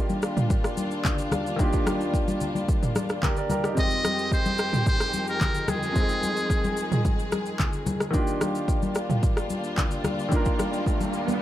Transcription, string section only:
0.00 3.74 D#2 medium
0.00 3.73 G3 medium
0.00 3.73 D4 medium
0.00 3.73 F4 medium
3.77 8.10 F2 medium
3.77 8.10 D#3 medium
3.77 8.10 G#3 medium
3.77 5.93 G4 medium
5.96 8.12 G#4 medium
8.14 11.41 D#2 medium
8.14 11.41 G3 medium
8.14 11.41 D4 medium
8.14 11.41 F4 medium

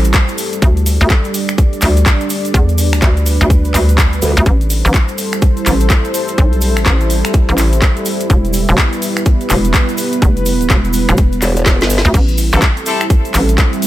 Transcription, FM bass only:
0.00 0.13 A1 loud
0.62 0.99 D2 loud
1.01 1.09 D2 loud
1.82 2.05 D2 loud
2.54 3.01 E2 loud
3.02 3.39 D2 loud
3.41 3.73 D2 loud
3.74 4.21 D2 medium
4.37 4.45 D2 loud
4.46 4.83 A1 loud
4.85 4.93 A1 loud
5.66 5.89 A1 medium
6.38 6.85 B1 loud
6.86 7.22 A1 loud
7.49 7.81 A1 loud
8.30 8.66 E1 loud
8.69 8.77 E1 loud
9.50 9.73 E1 loud
10.22 10.69 F1 loud
10.70 11.06 E1 loud
11.09 11.41 E1 medium
12.05 12.13 D2 medium
12.14 12.51 A1 loud
12.53 12.61 A1 loud
13.34 13.57 A1 loud

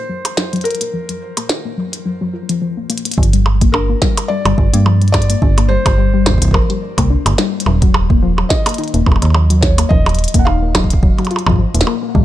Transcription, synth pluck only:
0.09 0.23 F#3 medium
0.37 0.51 F#3 medium
0.53 0.60 F#3 medium
0.81 0.93 A#3 medium
0.93 1.02 F3 medium
1.09 1.20 F#3 medium
1.37 1.49 A#3 medium
1.49 1.64 D#4 medium
1.65 1.76 A#3 medium
1.77 1.91 F#3 medium
2.06 2.19 F#3 medium
2.21 2.28 F#3 loud
2.34 2.47 F4 medium
2.49 2.60 F3 loud
2.62 2.76 F3 medium
2.77 2.88 A#3 medium
2.90 2.98 A#3 loud
3.05 3.16 A#3 medium
3.18 3.26 F3 medium
3.33 3.44 G3 medium
3.61 3.73 A#3 medium
3.74 3.89 D4 medium
3.89 4.00 A#3 medium
4.02 4.16 G3 medium
4.30 4.44 G3 medium
4.46 4.52 G3 loud
4.74 4.85 A#3 medium
4.86 4.94 F3 medium
5.02 5.13 G3 medium
5.30 5.41 A#3 medium
5.42 5.57 D4 medium
5.58 5.69 A#3 medium
5.70 5.84 G3 medium
5.98 6.12 G3 medium
6.14 6.20 G3 loud
6.42 6.54 A#3 medium
6.54 6.62 F3 medium
6.70 6.81 G3 medium
6.98 7.10 A#3 medium
7.10 7.25 D4 medium
7.26 7.37 A#3 medium
7.38 7.52 G3 medium
7.66 7.80 F#3 medium
7.82 7.88 F#3 loud
8.10 8.22 A#3 medium
8.22 8.31 F3 medium
8.38 8.49 F#3 medium
8.66 8.78 A#3 medium
8.78 8.93 D#4 medium
8.94 9.05 A#3 medium
9.06 9.20 F#3 medium
9.35 9.48 F#3 medium
9.50 9.57 F#3 loud
9.78 9.90 A#3 medium
9.91 9.99 F3 medium
10.06 10.17 F#3 medium
10.34 10.46 A#3 medium
10.47 10.62 D#4 medium
10.62 10.73 A#3 medium
10.75 10.89 F#3 medium
11.03 11.17 F#3 medium
11.19 11.25 F#3 loud
11.31 11.45 F4 medium
11.47 11.57 F3 loud
11.59 11.73 F3 medium
11.75 11.86 A#3 medium
11.87 11.95 A#3 loud
12.03 12.13 A#3 medium
12.15 12.23 G3 medium

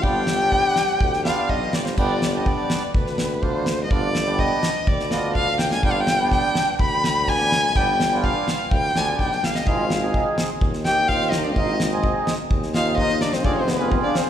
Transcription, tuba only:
0.04 0.62 G1 medium
1.01 1.30 D2 medium
1.49 1.71 B1 medium
1.74 1.95 G1 medium
1.98 2.56 G1 loud
2.95 3.92 D2 loud
3.91 4.49 G1 loud
4.88 5.85 D2 medium
5.83 6.41 G1 loud
6.80 7.77 D2 medium
7.76 8.33 G1 loud
8.72 8.95 D2 medium
8.95 9.17 D2 medium
9.19 9.41 B1 medium
9.42 9.69 G1 medium
9.67 10.24 G#1 loud
10.61 11.58 D#2 loud
11.57 12.13 G#1 loud
12.50 13.46 D#2 loud
13.45 14.01 F1 loud

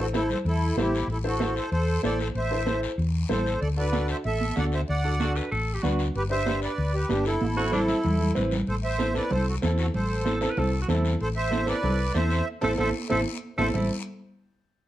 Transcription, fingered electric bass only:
0.00 0.33 A1 medium
0.45 0.70 E2 medium
0.77 1.02 A1 medium
1.08 1.59 A1 medium
1.72 1.97 E2 medium
2.04 2.29 A1 medium
2.35 2.86 A1 medium
2.98 3.23 E2 medium
3.30 3.56 A1 medium
3.62 4.12 D2 medium
4.25 4.50 A1 medium
4.57 4.82 D2 medium
4.89 5.39 D2 medium
5.52 5.77 A1 medium
5.84 6.09 D2 medium
6.15 6.66 G1 medium
6.78 7.03 D2 medium
7.10 7.35 G1 medium
7.41 7.92 A1 medium
8.05 8.30 E2 loud
8.37 8.62 A1 medium
8.68 9.19 A1 loud
9.32 9.57 C2 medium
9.63 9.88 E2 medium
9.95 10.45 A1 medium
10.58 10.83 C2 medium
10.89 11.14 E2 medium
11.21 11.72 A1 medium
11.84 12.09 C2 loud
12.15 12.40 E2 loud
12.63 12.75 A1 loud
12.79 12.91 A1 loud
13.12 13.23 A1 loud
13.59 13.70 A1 loud
13.74 13.89 A1 medium

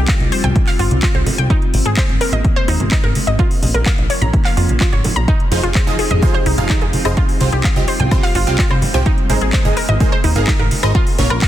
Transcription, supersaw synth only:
5.52 5.60 F3 medium
5.52 5.60 D#4 medium
5.52 5.60 F4 medium
5.52 5.60 G#4 medium
5.52 5.60 C5 loud
5.87 5.96 F3 medium
5.87 5.96 D#4 medium
5.87 5.96 F4 medium
5.87 5.96 G#4 medium
5.87 5.96 D#5 loud
6.23 6.37 F3 loud
6.23 6.37 D#4 medium
6.23 6.37 F4 medium
6.23 6.37 G#4 medium
6.23 6.37 C5 loud
6.58 6.72 F3 medium
6.58 6.72 D#4 medium
6.58 6.72 F4 medium
6.58 6.72 G#4 medium
6.58 6.72 F5 medium
7.05 7.14 D#4 medium
7.05 7.14 F4 medium
7.05 7.14 G#4 medium
7.05 7.14 C5 medium
7.41 7.49 C3 medium
7.41 7.49 C4 medium
7.41 7.49 F4 medium
7.41 7.49 G4 medium
7.41 7.49 C5 loud
7.76 7.85 C3 medium
7.76 7.85 C4 medium
7.76 7.85 F4 medium
7.76 7.85 G4 medium
7.76 7.85 D#5 loud
8.12 8.25 C3 loud
8.12 8.26 C4 medium
8.12 8.25 F4 medium
8.12 8.26 G4 medium
8.12 8.25 C5 loud
8.47 8.61 C3 medium
8.47 8.61 C4 medium
8.47 8.61 F4 medium
8.47 8.61 G4 medium
8.47 8.61 F5 medium
8.94 9.03 G#2 medium
8.94 9.03 C4 medium
8.94 9.03 F4 medium
8.94 9.03 G4 medium
8.94 9.03 C5 medium
9.30 9.38 G#3 loud
9.30 9.38 D#4 medium
9.30 9.38 G#4 medium
9.30 9.38 A#4 medium
9.30 9.38 C5 loud
9.65 9.74 G#3 medium
9.65 9.74 D#4 medium
9.65 9.74 G#4 medium
9.65 9.74 A#4 medium
9.65 9.74 D#5 loud
10.00 10.14 G#3 loud
10.00 10.14 D#4 medium
10.00 10.14 G#4 medium
10.00 10.14 A#4 medium
10.00 10.14 C5 loud
10.36 10.50 G#3 medium
10.36 10.50 D#4 medium
10.36 10.50 G#4 medium
10.36 10.50 A#4 medium
10.36 10.50 F5 medium
10.83 10.92 D#4 medium
10.83 10.92 G#4 medium
10.83 10.92 A#4 medium
10.83 10.92 C5 medium
11.19 11.27 A#2 loud
11.19 11.27 C#4 medium
11.19 11.27 F4 medium
11.19 11.27 A#4 medium
11.19 11.27 C#5 loud

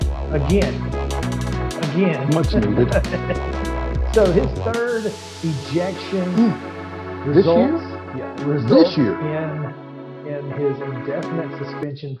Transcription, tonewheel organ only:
0.80 0.88 E4 medium
0.80 0.88 G#4 medium
0.80 0.88 B4 medium
0.80 0.88 C#5 loud
1.10 3.18 E4 loud
1.10 3.18 G#4 medium
1.10 3.18 B4 medium
1.10 3.18 C#5 loud
3.22 3.30 E4 medium
3.22 3.30 G#4 medium
3.22 3.30 B4 medium
3.22 3.30 C#5 loud
3.53 3.93 E4 medium
3.53 3.93 G#4 medium
3.53 3.93 B4 medium
3.53 3.93 C#5 loud
3.95 4.14 E4 medium
3.95 4.14 G#4 medium
3.95 4.14 B4 medium
3.95 4.14 C#5 medium
5.65 5.73 E4 medium
5.65 5.73 F#4 medium
5.65 5.73 A4 medium
5.65 5.73 C#5 medium
5.95 8.03 E4 medium
5.95 8.03 F#4 medium
5.95 8.03 A4 medium
5.95 8.03 C#5 medium
8.07 8.15 E4 medium
8.07 8.15 F#4 medium
8.07 8.15 A4 medium
8.07 8.15 C#5 medium
8.38 9.70 E4 medium
8.38 9.70 F#4 medium
8.38 9.69 A4 medium
8.38 9.70 C#5 loud
10.50 10.58 E4 medium
10.50 10.58 G#4 medium
10.50 10.58 B4 medium
10.50 10.58 C#5 medium
10.80 11.83 E4 medium
10.80 11.83 G#4 medium
10.80 11.83 B4 medium
10.80 11.83 C#5 loud

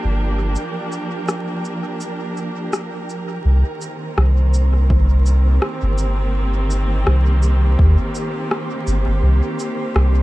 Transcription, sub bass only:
0.04 0.56 G1 loud
3.45 3.63 C2 loud
4.17 5.59 C2 loud
5.82 7.04 G1 loud
7.07 7.76 C2 loud
7.79 7.97 D#2 medium
8.87 9.05 G1 loud
9.07 9.21 G1 loud
9.23 9.41 C2 loud
9.95 10.22 C2 loud

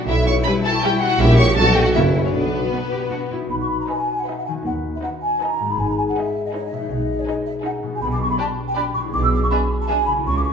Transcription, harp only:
0.00 0.17 B3 soft
0.00 0.10 F#4 soft
0.00 1.22 B4 soft
0.00 0.10 D5 soft
0.00 0.10 F#5 soft
0.09 1.22 B2 medium
0.18 1.22 B3 soft
0.27 1.10 C#4 soft
0.37 0.54 G4 medium
0.46 0.92 C#5 medium
0.56 1.01 G4 medium
0.65 0.82 G5 medium
0.74 1.59 C#6 medium
0.84 1.59 G5 medium
0.93 1.59 C#5 soft
1.02 1.47 G4 medium
1.11 1.38 C#4 medium
1.21 1.59 A#2 medium
1.30 1.59 A#3 soft
1.39 1.59 C#4 medium
1.49 1.59 G4 medium
1.57 1.97 B2 medium
1.67 2.42 F#3 medium
1.76 1.97 D4 medium
1.86 2.23 F#4 medium
1.95 2.35 F#2 medium
2.05 2.35 C#3 soft
2.14 2.35 C#4 soft
2.24 2.62 F#4 soft
2.34 3.32 B2 soft
2.44 5.79 F#3 soft
2.53 3.40 D4 soft
2.63 3.30 F#4 soft
2.72 3.21 B4 soft
2.82 3.52 D5 soft
2.92 3.10 F#5 soft
3.02 6.92 B5 soft
3.12 5.79 F#5 soft
3.22 3.45 B4 soft
3.31 4.58 B2 soft
3.31 3.41 F#4 soft
3.37 5.68 D#4 soft
3.41 3.52 D4 soft
3.41 4.56 F#4 soft
3.47 4.60 B4 soft
4.48 5.71 D#3 soft
4.53 5.63 B3 soft
4.57 5.75 F#4 soft
4.61 8.01 B4 soft
5.60 6.82 G#2 soft
5.65 6.75 B3 soft
5.69 6.80 D#4 soft
5.74 6.84 G#4 soft
6.72 7.82 B2 soft
6.76 7.86 B3 soft
6.81 7.98 D#4 soft
6.85 8.00 G#4 soft
7.83 8.94 B2 medium
7.87 10.20 B3 soft
7.91 8.98 D4 soft
7.96 9.12 G4 soft
8.95 10.18 B2 soft
8.99 10.20 D4 soft
9.04 10.15 E4 soft
9.08 10.25 G#4 soft
10.07 10.53 C#3 soft
10.12 10.53 C#4 soft
10.16 10.53 E4 soft
10.21 10.53 A4 soft

